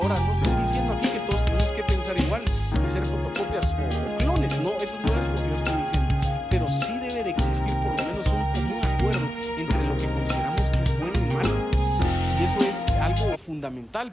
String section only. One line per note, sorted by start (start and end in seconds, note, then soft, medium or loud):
0.00 0.42 G4 medium
0.00 0.42 G5 medium
0.44 2.72 G#4 medium
0.44 2.72 G#5 medium
2.76 7.35 G#4 medium
2.76 7.35 G#5 medium
7.38 11.40 A#4 medium
7.38 11.39 A#5 medium
11.44 12.01 G#4 medium
11.44 12.01 G#5 medium
12.02 12.87 A#4 medium
12.02 12.87 A#5 medium
12.89 13.36 F4 medium
12.89 13.36 G#5 medium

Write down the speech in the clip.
Ahora, no estoy diciendo aquí que todos tenemos que pensar igual y ser fotocopias o, clones, no, eso no es lo que yo estoy diciendo. Pero sí debe de existir por lo menos un común acuerdo entre lo que consideramos que es bueno y malo. Y eso es algo fundamental.